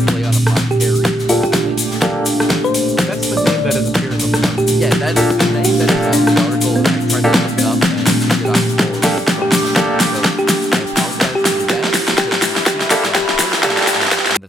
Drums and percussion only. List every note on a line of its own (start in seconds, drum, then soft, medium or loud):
0.08 kick loud
0.08 snare soft
0.08 closed hi-hat medium
0.08 shaker soft
0.22 snare soft
0.32 closed hi-hat medium
0.32 open hi-hat loud
0.32 shaker medium
0.46 cross-stick medium
0.46 snare soft
0.46 shaker soft
0.56 kick loud
0.56 snare loud
0.56 snare soft
0.56 closed hi-hat medium
0.56 shaker soft
0.71 shaker soft
0.80 closed hi-hat medium
0.80 open hi-hat medium
0.80 shaker medium
0.95 closed hi-hat soft
0.95 shaker soft
1.05 kick loud
1.05 snare soft
1.05 closed hi-hat medium
1.05 shaker soft
1.19 snare soft
1.19 shaker soft
1.29 closed hi-hat medium
1.29 open hi-hat loud
1.29 shaker medium
1.43 kick medium
1.43 closed hi-hat soft
1.43 shaker soft
1.53 kick loud
1.53 snare loud
1.53 snare soft
1.53 closed hi-hat medium
1.53 shaker soft
1.77 open hi-hat medium
1.77 shaker medium
1.91 snare soft
1.91 shaker soft
2.01 kick loud
2.01 snare soft
2.01 closed hi-hat medium
2.01 shaker medium
2.26 closed hi-hat medium
2.26 open hi-hat loud
2.26 shaker medium
2.40 cross-stick medium
2.40 snare soft
2.40 shaker soft
2.50 kick loud
2.50 snare loud
2.50 snare soft
2.50 closed hi-hat medium
2.50 shaker soft
2.65 shaker soft
2.74 closed hi-hat medium
2.74 open hi-hat medium
2.74 shaker medium
2.88 shaker soft
2.99 kick loud
2.99 snare medium
2.99 closed hi-hat medium
2.99 shaker medium
3.12 closed hi-hat soft
3.12 shaker soft
3.23 closed hi-hat medium
3.23 open hi-hat loud
3.23 shaker medium
3.37 shaker soft
3.47 kick loud
3.47 snare medium
3.47 snare loud
3.47 closed hi-hat medium
3.47 shaker soft
3.71 closed hi-hat medium
3.71 open hi-hat medium
3.71 shaker medium
3.85 shaker soft
3.94 kick loud
3.94 snare medium
3.94 closed hi-hat medium
3.94 shaker soft
4.10 snare medium
4.19 closed hi-hat medium
4.19 open hi-hat loud
4.19 shaker medium
4.34 cross-stick medium
4.34 snare medium
4.34 shaker soft
4.44 kick loud
4.44 snare medium
4.44 snare loud
4.44 closed hi-hat medium
4.44 shaker medium
4.58 shaker soft
4.67 closed hi-hat medium
4.67 open hi-hat loud
4.67 shaker medium
4.81 closed hi-hat soft
4.81 shaker soft
4.91 kick loud
4.91 snare medium
4.91 closed hi-hat medium
4.91 shaker medium
5.06 snare soft
5.06 shaker soft
5.16 closed hi-hat medium
5.16 open hi-hat loud
5.16 shaker medium
5.30 kick medium
5.30 closed hi-hat soft
5.30 shaker soft
5.40 kick loud
5.40 snare medium
5.40 snare loud
5.40 closed hi-hat medium
5.40 shaker medium
5.64 open hi-hat medium
5.64 shaker loud
5.79 snare soft
5.79 shaker soft
5.88 kick loud
5.88 snare medium
5.88 closed hi-hat medium
5.88 shaker medium
6.03 shaker soft
6.13 closed hi-hat medium
6.13 open hi-hat loud
6.13 shaker loud
6.27 cross-stick medium
6.27 snare soft
6.27 shaker soft
6.37 kick loud
6.37 snare medium
6.37 snare loud
6.37 closed hi-hat medium
6.37 shaker soft
6.51 shaker soft
6.61 closed hi-hat medium
6.61 open hi-hat loud
6.61 shaker medium
6.75 shaker soft
6.86 kick loud
6.86 snare medium
6.86 shaker medium
7.00 shaker soft
7.10 closed hi-hat medium
7.10 open hi-hat loud
7.10 shaker medium
7.24 shaker soft
7.33 kick loud
7.33 snare loud
7.33 snare medium
7.33 closed hi-hat medium
7.33 shaker medium
7.48 shaker soft
7.58 closed hi-hat medium
7.58 open hi-hat medium
7.58 shaker medium
7.72 shaker soft
7.82 kick loud
7.82 snare medium
7.82 closed hi-hat medium
7.82 shaker soft
7.97 snare soft
8.06 snare medium
8.06 closed hi-hat medium
8.06 open hi-hat loud
8.06 shaker medium
8.20 snare soft
8.20 shaker soft
8.30 kick loud
8.30 snare loud
8.30 snare medium
8.30 closed hi-hat medium
8.30 shaker medium
8.45 shaker soft
8.55 snare medium
8.55 closed hi-hat medium
8.55 open hi-hat medium
8.55 shaker medium
8.69 closed hi-hat soft
8.69 shaker soft
8.79 kick loud
8.79 snare medium
8.79 closed hi-hat medium
8.79 shaker soft
8.93 snare soft
8.93 shaker soft
9.03 snare medium
9.03 closed hi-hat medium
9.03 open hi-hat loud
9.03 shaker medium
9.18 kick medium
9.18 closed hi-hat soft
9.18 shaker soft
9.27 kick loud
9.27 snare loud
9.27 snare medium
9.27 closed hi-hat medium
9.27 shaker soft
9.52 snare medium
9.52 open hi-hat medium
9.52 shaker medium
9.66 snare soft
9.66 shaker soft
9.76 kick loud
9.76 snare medium
9.76 closed hi-hat medium
9.76 shaker soft
10.00 snare medium
10.00 closed hi-hat medium
10.00 open hi-hat loud
10.00 shaker medium
10.14 snare soft
10.14 shaker soft
10.24 kick loud
10.24 snare loud
10.24 snare medium
10.24 closed hi-hat loud
10.24 shaker soft
10.38 shaker soft
10.48 snare medium
10.48 closed hi-hat medium
10.48 open hi-hat medium
10.48 shaker medium
10.62 shaker soft
10.73 kick loud
10.73 snare medium
10.73 closed hi-hat medium
10.73 shaker soft
10.87 closed hi-hat soft
10.87 shaker soft
10.96 snare medium
10.96 closed hi-hat medium
10.96 open hi-hat loud
10.96 shaker medium
11.12 shaker soft
11.21 kick loud
11.21 snare medium
11.21 snare loud
11.21 closed hi-hat medium
11.21 shaker medium
11.45 snare medium
11.45 closed hi-hat medium
11.45 open hi-hat medium
11.45 shaker medium
11.60 shaker soft
11.69 kick loud
11.69 snare medium
11.69 closed hi-hat medium
11.69 shaker soft
11.84 snare medium
11.93 snare medium
11.93 closed hi-hat medium
11.93 open hi-hat loud
11.93 shaker medium
12.07 snare medium
12.07 snare soft
12.07 shaker soft
12.17 kick loud
12.17 snare medium
12.17 snare loud
12.17 closed hi-hat medium
12.17 shaker medium
12.32 snare medium
12.32 shaker soft
12.42 snare loud
12.42 closed hi-hat medium
12.42 open hi-hat medium
12.42 shaker medium
12.56 snare medium
12.56 closed hi-hat soft
12.56 shaker soft
12.66 kick loud
12.66 snare loud
12.66 closed hi-hat medium
12.66 shaker medium
12.81 snare medium
12.81 snare soft
12.81 shaker soft
12.90 snare loud
12.90 closed hi-hat medium
12.90 open hi-hat loud
12.90 shaker medium
13.04 kick medium
13.04 snare medium
13.04 closed hi-hat soft
13.04 shaker soft
13.14 kick loud
13.14 snare medium
13.14 snare loud
13.14 closed hi-hat medium
13.14 shaker soft
13.29 snare medium
13.39 snare loud
13.39 open hi-hat medium
13.39 shaker medium
13.53 snare medium
13.53 snare soft
13.53 shaker soft
13.63 kick loud
13.63 snare loud
13.63 closed hi-hat medium
13.63 shaker medium
13.70 snare medium
13.77 snare medium
13.77 shaker soft
13.82 snare medium
13.87 snare loud
13.87 closed hi-hat medium
13.87 open hi-hat loud
13.87 shaker loud
13.94 snare medium
14.01 snare medium
14.01 shaker soft
14.06 snare medium
14.11 kick loud
14.11 snare loud
14.11 closed hi-hat medium
14.11 shaker medium
14.19 snare medium
14.26 snare medium
14.26 shaker soft
14.31 snare medium